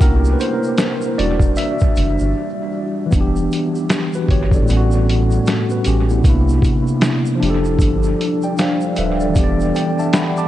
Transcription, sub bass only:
0.01 0.36 C2 loud
1.19 1.53 E1 loud
1.97 2.17 F#1 medium
2.20 2.34 G1 medium
3.13 3.48 E1 loud
4.29 4.64 G1 medium
4.70 5.39 A1 loud
5.86 6.21 A1 medium
6.25 6.59 C2 loud
7.42 7.77 F1 loud
7.79 8.14 G1 medium
8.98 9.38 D1 medium
9.36 9.71 E1 loud

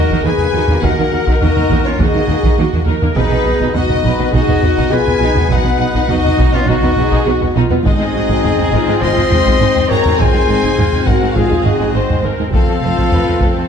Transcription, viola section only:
0.00 0.25 A#4 medium
0.26 0.55 G#4 medium
0.54 0.83 F#4 medium
0.82 2.00 A#4 medium
2.01 2.59 G#4 medium
2.58 2.88 F#4 medium
2.87 3.16 A#4 medium
3.16 3.75 G#4 medium
3.75 4.04 F#4 medium
4.04 4.33 B4 medium
4.32 4.62 G#4 medium
4.63 4.92 F#4 medium
4.93 5.22 F4 medium
5.23 6.68 D#4 medium
6.67 6.97 F#4 medium
6.98 7.27 G#4 loud
7.27 7.56 F#4 medium
7.56 7.84 F4 medium
7.84 8.13 D#4 medium
8.15 8.43 F#4 medium
8.44 8.73 G#4 medium
8.73 9.60 F4 medium
9.60 9.89 D#4 medium
9.91 10.19 F#4 medium
10.21 10.49 F4 medium
10.49 10.77 D#4 medium
10.79 11.07 F4 medium
11.08 11.35 F#4 medium
11.37 11.94 G#4 medium
11.96 12.24 C5 medium
12.24 12.53 A#4 medium
12.53 12.81 A4 medium
12.83 13.12 C5 medium
13.12 13.41 B4 medium
13.43 13.68 A4 medium

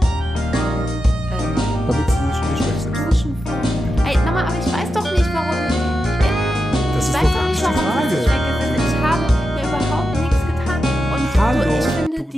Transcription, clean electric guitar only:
0.35 0.51 D#3 medium
0.35 0.52 G3 medium
0.35 0.52 A#3 medium
0.35 0.52 D#4 medium
0.52 0.92 D#3 medium
0.52 0.93 G3 medium
0.52 0.93 A#3 medium
0.52 0.93 D#4 medium
1.39 1.55 D#3 medium
1.39 1.55 G3 medium
1.39 1.55 A#3 medium
1.39 1.56 D#4 medium
1.56 1.96 D#3 medium
1.56 1.96 G3 medium
1.56 1.96 A#3 medium
1.56 1.96 D#4 medium
2.42 2.57 D#3 medium
2.42 2.58 G3 medium
2.42 2.58 A#3 medium
2.42 2.59 D#4 medium
2.59 2.99 D#3 medium
2.59 2.99 G3 medium
2.59 2.99 A#3 medium
2.59 3.00 D#4 medium
3.46 3.62 D#3 medium
3.46 3.62 G3 medium
3.46 3.63 A#3 medium
3.46 3.63 D#4 medium
3.63 4.03 D#3 medium
3.63 4.03 G3 medium
3.63 4.03 A#3 medium
3.63 4.03 D#4 medium
4.48 4.65 F3 medium
4.48 4.65 A#3 medium
4.48 4.66 C4 medium
4.48 4.66 F4 medium
4.66 5.06 F3 medium
4.66 5.06 A#3 medium
4.66 5.06 C4 medium
4.66 5.06 F4 medium
5.51 5.67 F3 medium
5.51 5.67 A#3 medium
5.51 5.68 C4 medium
5.51 5.68 F4 medium
5.68 6.08 F3 medium
5.68 6.08 A#3 medium
5.68 6.08 C4 medium
5.68 6.08 F4 medium
6.55 6.70 D#3 medium
6.55 6.71 G#3 medium
6.55 6.72 A#3 medium
6.55 6.72 D#4 medium
6.72 7.11 D#3 medium
6.72 7.11 G#3 medium
6.72 7.12 A#3 medium
6.72 7.12 D#4 medium
7.58 7.74 D#3 medium
7.58 7.74 G#3 medium
7.58 7.75 A#3 medium
7.58 7.75 D#4 medium
7.75 8.14 D#3 medium
7.75 8.15 G#3 medium
7.75 8.15 A#3 medium
7.75 8.15 D#4 medium
8.60 8.76 D#3 medium
8.60 8.77 G3 medium
8.60 8.77 A#3 medium
8.60 8.77 D#4 medium
8.77 9.17 D#3 medium
8.77 9.17 G3 medium
8.77 9.17 A#3 medium
8.77 9.17 D#4 medium
9.63 9.80 D#3 medium
9.63 9.80 G3 medium
9.63 9.80 A#3 medium
9.63 9.80 D#4 medium
9.81 10.20 D#3 medium
9.81 10.20 G3 medium
9.81 10.20 A#3 medium
9.81 10.20 D#4 medium
10.66 10.82 D#3 medium
10.66 10.82 G3 medium
10.66 10.82 A#3 medium
10.66 10.83 D#4 medium
10.83 11.22 D#3 medium
10.83 11.22 G3 medium
10.83 11.23 A#3 medium
10.83 11.23 D#4 medium
11.68 11.84 F3 medium
11.68 11.84 A#3 medium
11.68 11.85 C4 medium
11.68 11.85 F4 medium
11.85 12.06 F3 medium
11.85 12.06 A#3 medium
11.85 12.06 C4 medium
11.85 12.06 F4 medium

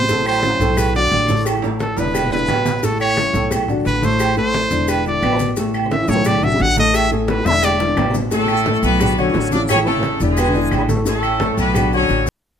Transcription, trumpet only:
0.00 0.24 C5 loud
0.28 0.80 C5 loud
0.79 0.95 B4 medium
0.96 1.43 D5 loud
1.81 2.00 A4 medium
1.98 2.32 B4 loud
2.32 2.86 B4 loud
2.84 3.00 A4 medium
3.01 3.48 C#5 loud
3.87 4.06 B4 loud
4.05 4.38 C5 loud
4.38 4.91 C5 loud
4.90 5.06 B4 medium
5.07 5.54 D5 loud
5.92 6.11 E5 medium
6.09 6.28 C#5 loud
6.27 6.45 D5 medium
6.44 6.63 E5 loud
6.62 6.78 F#5 loud
6.79 6.97 D#5 loud
6.96 7.12 E5 loud
7.13 7.29 G#4 medium
7.29 7.48 B4 loud
7.46 7.66 E5 loud
7.65 8.15 D5 medium

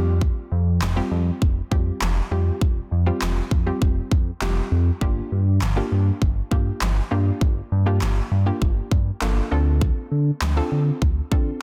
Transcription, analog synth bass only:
0.00 0.30 F2 medium
0.51 0.83 F2 loud
0.81 1.01 F1 loud
1.11 1.31 F2 loud
1.42 1.61 F1 loud
1.72 1.91 F2 loud
2.01 2.21 F1 loud
2.31 2.51 F2 loud
2.61 2.81 F1 loud
2.91 3.11 F2 loud
3.21 3.41 F1 loud
3.51 3.71 F2 loud
3.82 4.01 F1 loud
4.12 4.31 F2 loud
4.42 4.61 F1 medium
4.71 4.91 F2 loud
5.01 5.21 G1 loud
5.32 5.63 G2 medium
5.61 5.81 G1 loud
5.91 6.11 G2 loud
6.22 6.41 G1 loud
6.52 6.71 G2 loud
6.81 7.01 G1 medium
7.11 7.31 G2 loud
7.41 7.61 G1 loud
7.71 8.03 G2 medium
8.01 8.21 G1 loud
8.31 8.51 G2 loud
8.62 8.81 G1 loud
8.91 9.11 G2 loud
9.21 9.41 G1 loud
9.52 9.91 D2 loud
10.11 10.31 D3 medium
10.41 10.61 D2 loud
10.71 10.91 D3 medium
11.02 11.21 D2 loud
11.32 11.51 D3 loud

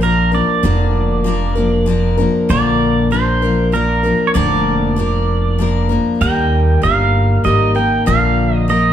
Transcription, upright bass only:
0.00 0.39 A#1 medium
0.64 2.25 F1 medium
2.50 4.11 A#1 medium
4.35 5.97 F1 medium
6.21 6.75 D#2 medium
6.83 7.36 G1 medium
7.45 7.98 G#1 medium
8.07 8.93 A#1 medium

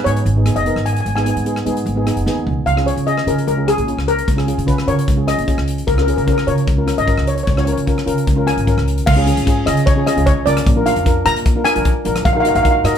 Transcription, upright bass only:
0.06 0.21 G#2 medium
0.25 0.48 G#1 medium
0.56 0.71 F1 medium
0.76 0.98 G#1 medium
1.05 1.28 G#1 medium
1.36 1.59 G#2 medium
1.66 1.81 G#2 medium
1.86 2.09 G#1 medium
2.16 2.24 F1 medium
2.26 2.44 D#2 medium
2.46 2.64 C#2 medium
2.66 2.89 C#2 medium
2.96 3.19 C#3 medium
3.27 3.42 C#3 medium
3.47 3.70 C#2 medium
3.78 3.92 A#1 medium
3.97 4.19 C#2 medium
4.28 4.50 C#2 medium
4.58 4.80 C#3 medium
4.88 5.02 C#3 medium
5.08 5.30 C#2 medium
5.38 5.53 A#1 medium
5.58 5.80 C#2 medium
5.88 6.10 C#2 medium
6.17 6.40 C#3 medium
6.47 6.62 C#3 medium
6.67 6.90 C#2 medium
6.97 7.12 G#1 medium
7.17 7.40 C#2 medium
7.47 7.70 C#2 medium
7.77 7.99 C#3 medium
8.07 8.22 C#3 medium
8.27 8.50 C#2 medium
8.57 8.72 G#1 medium
8.77 8.99 C#2 medium
9.07 9.29 C#2 loud
9.37 9.59 G#1 medium
9.67 10.04 C#3 medium
10.16 10.31 C#2 medium
10.46 10.61 C#2 medium
10.66 10.89 A#1 loud
10.96 11.18 F2 medium
11.26 11.63 A#2 medium
11.76 11.91 A#1 medium
12.05 12.20 A#1 medium
12.25 12.48 A#1 loud
12.55 12.77 A#1 medium
12.84 12.97 A#2 medium

